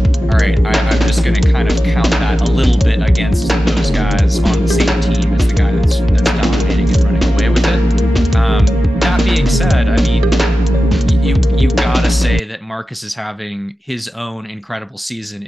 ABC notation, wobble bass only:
X:1
M:4/4
L:1/16
Q:"Swing 16ths" 1/4=174
K:Bbm
V:1 name="Wobble bass" clef=bass
B,,,3 B,,,12- B,,, | B,,,3 B,,,12- B,,, | B,,,12 F,,,4 | B,,,3 B,,,12- B,,, |
B,,,3 B,,,12- B,,, | B,,,3 B,,,8- B,,, C,,2 E,,2 | B,,,12 F,,,4 | B,,,3 B,,,12- B,,, |
B,,,3 B,,,12- B,,, |]